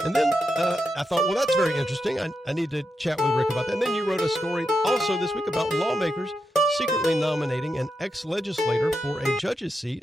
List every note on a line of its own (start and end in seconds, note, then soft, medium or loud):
0.00 0.08 E5 medium
0.15 0.31 F5 medium
0.32 0.39 E5 medium
0.41 0.47 E5 medium
0.48 0.55 E5 medium
0.56 0.62 E5 medium
0.63 0.69 E5 medium
0.71 0.77 E5 medium
0.78 0.84 E5 medium
0.86 0.92 E5 medium
1.17 1.48 D5 medium
1.48 1.65 C5 medium
1.66 3.15 B4 medium
3.18 3.50 A4 medium
3.50 3.83 B4 medium
3.86 4.18 G#4 medium
4.18 4.35 A4 medium
4.35 4.68 B4 medium
4.69 4.86 A4 medium
4.87 4.95 G#4 medium
4.96 5.03 F4 medium
4.96 5.53 G#4 medium
5.53 5.70 A4 medium
5.71 6.36 G#4 medium
6.56 6.88 D5 medium
6.88 7.04 C5 medium
7.04 8.54 B4 medium
8.58 8.91 A4 medium
8.93 9.25 B4 medium
9.25 9.39 G#4 medium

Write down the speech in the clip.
And then uh, I thought, well, that's very interesting. I, I need to chat with Rick about that. And then you wrote a story also this week about lawmakers secretly nominating an ex legislator for a judge's seat.